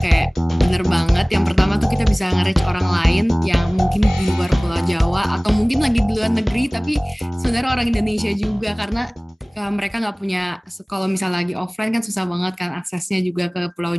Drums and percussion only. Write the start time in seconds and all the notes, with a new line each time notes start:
0.00 closed hi-hat
0.11 kick, closed hi-hat
0.35 closed hi-hat
0.50 snare, closed hi-hat
0.61 kick, snare
0.84 closed hi-hat
0.97 closed hi-hat
1.09 kick, closed hi-hat
1.33 closed hi-hat
1.46 closed hi-hat
1.58 kick, snare
1.70 closed hi-hat
1.82 closed hi-hat
1.96 closed hi-hat
2.06 kick, closed hi-hat
2.20 closed hi-hat
2.30 closed hi-hat
2.44 closed hi-hat
2.56 kick, snare
2.80 open hi-hat
2.93 closed hi-hat
3.05 kick, closed hi-hat
3.17 closed hi-hat
3.29 closed hi-hat
3.42 closed hi-hat
3.54 kick, snare
3.66 closed hi-hat
3.79 closed hi-hat
3.92 closed hi-hat
4.03 kick, crash
4.26 closed hi-hat
4.41 closed hi-hat
4.52 kick, snare
4.76 closed hi-hat
4.89 closed hi-hat
5.00 kick, closed hi-hat
5.13 closed hi-hat
5.24 closed hi-hat
5.37 closed hi-hat
5.49 kick, snare
5.74 closed hi-hat
5.86 closed hi-hat
5.97 kick, closed hi-hat
6.21 closed hi-hat
6.35 snare, closed hi-hat
6.47 kick, snare
6.61 closed hi-hat
6.71 closed hi-hat
6.84 closed hi-hat
6.95 kick, closed hi-hat
7.20 closed hi-hat
7.32 closed hi-hat
7.45 kick, snare
7.56 closed hi-hat
7.70 closed hi-hat
7.82 closed hi-hat
7.93 kick, closed hi-hat
8.08 closed hi-hat
8.17 closed hi-hat
8.31 closed hi-hat
8.43 kick, snare
8.67 closed hi-hat
8.80 closed hi-hat
8.92 kick, closed hi-hat
9.04 closed hi-hat
9.16 closed hi-hat
9.29 closed hi-hat
9.41 kick, snare
9.53 closed hi-hat
9.66 closed hi-hat
9.79 closed hi-hat
9.90 kick, closed hi-hat
10.04 closed hi-hat
10.14 closed hi-hat
10.28 closed hi-hat
10.39 kick, snare
10.53 closed hi-hat
10.63 open hi-hat
10.77 closed hi-hat
10.88 kick, closed hi-hat
11.01 closed hi-hat
11.12 closed hi-hat
11.25 closed hi-hat
11.37 kick, snare
11.49 closed hi-hat
11.62 closed hi-hat
11.75 closed hi-hat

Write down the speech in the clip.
Kayak bener banget. Yang pertama tuh kita bisa nge-reach orang lain yang mungkin di luar Pulau Jawa atau mungkin lagi di luar negeri tapi sebenarnya orang Indonesia juga karena mereka nggak punya kalau misalnya lagi offline kan susah banget kan aksesnya juga ke Pulau